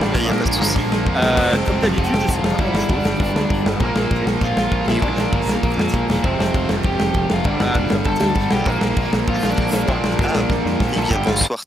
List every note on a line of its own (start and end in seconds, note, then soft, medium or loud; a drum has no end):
0.00 0.14 A1 medium
0.00 0.14 G2 medium
0.00 0.13 D3 medium
0.00 0.13 G3 medium
0.00 1.02 D4 medium
0.00 1.06 D5 loud
0.00 snare loud
0.13 0.30 A#1 loud
0.13 0.29 A#2 loud
0.13 0.28 F3 loud
0.13 0.28 A#3 loud
0.13 kick loud
0.13 crash medium
0.29 0.42 A#2 medium
0.29 0.45 A#2 medium
0.29 0.43 F3 medium
0.29 0.43 A#3 loud
0.29 snare loud
0.43 0.60 A#1 medium
0.43 0.58 A#2 medium
0.43 0.57 F3 medium
0.43 0.57 A#3 medium
0.43 kick loud
0.43 crash medium
0.58 0.75 G1 medium
0.58 0.72 A#2 medium
0.58 0.73 F3 medium
0.58 0.74 A#3 medium
0.58 snare loud
0.73 1.06 A#1 medium
0.73 0.90 A#2 medium
0.73 0.90 F3 loud
0.73 0.89 A#3 medium
0.73 kick loud
0.73 crash medium
0.90 1.04 A#2 medium
0.90 1.04 F3 medium
0.90 1.05 A#3 medium
0.90 snare loud
1.05 1.21 F2 loud
1.05 1.21 A#2 medium
1.05 1.21 F3 loud
1.05 1.20 A#3 loud
1.05 kick loud
1.05 crash medium
1.21 1.37 A#1 medium
1.21 1.36 A#2 medium
1.21 1.36 F3 medium
1.21 1.36 A#3 loud
1.21 snare loud
1.34 1.47 F1 loud
1.34 2.56 F2 medium
1.34 2.57 C3 medium
1.34 1.52 C4 medium
1.34 kick loud
1.34 crash loud
1.34 crash medium
1.38 2.58 F3 loud
1.38 1.53 C5 medium
1.52 1.61 F1 loud
1.52 1.81 C4 medium
1.52 1.82 C5 loud
1.52 snare loud
1.68 1.77 F1 medium
1.68 kick loud
1.68 crash medium
1.82 1.92 F1 loud
1.82 snare loud
1.97 2.08 F1 medium
1.97 2.40 G4 medium
1.97 2.45 G5 loud
1.97 kick loud
1.97 crash medium
2.13 2.22 F1 loud
2.13 snare loud
2.29 2.38 F1 loud
2.29 kick loud
2.29 crash medium
2.43 2.52 F1 loud
2.43 2.58 F4 medium
2.43 2.60 F5 medium
2.43 snare loud
2.58 2.68 G1 loud
2.58 3.80 G2 loud
2.58 3.80 D3 loud
2.58 2.87 E4 medium
2.58 2.88 E5 medium
2.58 kick loud
2.58 crash medium
2.63 3.82 G3 loud
2.73 2.82 G1 loud
2.73 snare loud
2.89 2.99 F1 medium
2.89 3.18 D4 medium
2.89 3.22 D5 medium
2.89 kick loud
2.89 crash medium
3.04 3.14 G1 loud
3.04 snare loud
3.20 3.29 G1 loud
3.20 3.63 D4 medium
3.20 3.64 D5 medium
3.20 kick loud
3.20 crash medium
3.35 3.44 D2 medium
3.35 snare loud
3.50 3.60 G1 loud
3.50 kick loud
3.50 crash medium
3.65 3.75 G1 loud
3.65 snare loud
3.80 3.90 A#1 loud
3.80 5.00 A#2 loud
3.80 5.03 F3 loud
3.80 3.95 A#3 medium
3.80 5.03 A#3 loud
3.80 3.97 A#4 loud
3.80 kick loud
3.80 crash medium
3.95 4.05 A#1 medium
3.95 4.25 A#3 medium
3.95 4.26 A#4 loud
3.95 snare loud
4.11 4.21 A#1 medium
4.11 kick loud
4.11 crash medium
4.26 4.35 A#1 loud
4.26 snare loud
4.41 4.51 A#1 medium
4.41 4.85 F4 medium
4.41 4.88 F5 loud
4.41 kick loud
4.41 crash medium
4.57 4.66 A#1 loud
4.57 snare loud
4.71 4.81 A#1 medium
4.71 kick loud
4.71 crash medium
4.87 4.96 A#1 medium
4.87 5.02 E4 medium
4.87 5.03 E5 loud
4.87 snare loud
5.01 5.12 A#1 medium
5.01 6.23 A#2 loud
5.01 6.24 F3 loud
5.01 6.24 A#3 loud
5.01 5.31 D4 medium
5.01 5.34 D5 medium
5.01 kick loud
5.01 crash medium
5.16 5.26 A#1 medium
5.16 snare loud
5.32 5.42 G1 medium
5.32 5.61 A#3 medium
5.32 5.62 A#4 medium
5.32 kick loud
5.32 crash medium
5.46 5.56 A#1 loud
5.46 snare loud
5.63 5.72 A#1 medium
5.63 6.06 A#3 medium
5.63 6.06 A#4 medium
5.63 kick loud
5.63 crash medium
5.77 5.87 F2 medium
5.77 snare loud
5.94 6.03 A#1 loud
5.94 kick loud
5.94 crash medium
6.09 6.19 E1 loud
6.09 snare loud
6.24 6.34 F1 loud
6.24 7.44 F2 medium
6.24 7.45 C3 loud
6.24 7.46 F3 loud
6.24 6.38 C4 medium
6.24 6.38 C5 medium
6.24 kick loud
6.24 crash medium
6.39 6.49 F1 loud
6.39 6.68 C4 medium
6.39 6.68 C5 loud
6.39 snare loud
6.54 6.64 F1 medium
6.54 kick loud
6.54 crash medium
6.69 6.79 F1 medium
6.69 snare loud
6.83 6.94 F1 medium
6.83 7.28 G4 medium
6.83 7.31 G5 medium
6.83 kick loud
6.83 crash medium
7.00 7.10 F1 loud
7.00 snare loud
7.14 7.25 F1 loud
7.14 kick loud
7.14 crash medium
7.30 7.41 F1 loud
7.30 7.46 F4 medium
7.30 7.46 F5 medium
7.30 snare loud
7.44 7.55 G1 loud
7.44 8.66 G2 loud
7.44 8.66 D3 loud
7.44 8.67 G3 loud
7.44 7.60 D4 medium
7.44 7.61 D5 medium
7.44 kick loud
7.44 crash medium
7.60 7.70 G1 medium
7.60 7.90 D4 medium
7.60 7.90 D5 loud
7.60 snare loud
7.74 7.85 F1 medium
7.74 kick loud
7.74 crash medium
7.90 8.01 G1 loud
7.90 snare loud
8.04 8.15 G1 loud
8.04 8.49 A4 medium
8.04 8.52 A5 loud
8.04 kick loud
8.04 crash medium
8.21 8.32 D2 loud
8.21 snare loud
8.35 8.46 G1 loud
8.35 kick loud
8.35 crash medium
8.51 8.61 B1 loud
8.51 8.66 G4 medium
8.51 8.66 G5 loud
8.51 snare loud
8.65 8.76 A#1 loud
8.65 9.86 A#2 medium
8.65 9.88 F3 loud
8.65 8.82 A#3 medium
8.65 9.89 A#3 loud
8.65 8.81 A#4 medium
8.65 kick loud
8.65 crash medium
8.81 8.92 A#1 medium
8.81 9.11 A#3 medium
8.81 9.11 A#4 loud
8.81 snare loud
8.96 9.07 A#1 medium
8.96 kick loud
8.96 crash medium
9.13 9.23 A#1 loud
9.13 snare loud
9.27 9.38 A#1 medium
9.27 9.50 F4 medium
9.27 9.50 F5 medium
9.27 kick loud
9.27 crash medium
9.43 9.53 A#1 loud
9.43 snare loud
9.50 9.72 D4 medium
9.50 9.71 D5 loud
9.57 9.68 A#1 loud
9.57 kick loud
9.57 crash medium
9.72 9.83 A#1 medium
9.72 10.76 D4 medium
9.72 10.76 D5 medium
9.72 snare loud
9.87 9.98 A#1 loud
9.87 11.09 A#2 loud
9.87 11.10 F3 loud
9.87 11.11 A#3 loud
9.87 kick loud
9.87 crash medium
10.04 10.13 A#1 medium
10.04 snare loud
10.19 10.29 G1 medium
10.19 kick loud
10.19 crash medium
10.35 10.44 A#1 medium
10.35 snare loud
10.50 10.60 A#1 medium
10.50 kick loud
10.50 snare medium
10.65 10.75 F2 loud
10.65 snare medium
10.80 10.90 A#1 loud
10.80 kick loud
10.80 snare medium
10.96 11.05 A#1 medium
10.96 11.11 A4 medium
10.96 11.11 A5 medium
10.96 snare medium
11.10 11.21 G1 loud
11.10 11.39 G2 medium
11.10 11.41 D3 loud
11.10 11.42 G3 loud
11.10 11.25 G4 medium
11.10 11.27 G5 medium
11.10 kick loud
11.10 crash medium
11.27 11.37 G1 medium
11.27 11.41 F4 medium
11.27 11.42 F5 medium
11.27 snare loud
11.40 11.49 G1 medium
11.40 11.49 G2 medium
11.40 11.49 D3 medium
11.40 11.49 G3 medium
11.40 11.49 F4 medium
11.40 11.49 F5 medium
11.40 kick loud
11.40 crash medium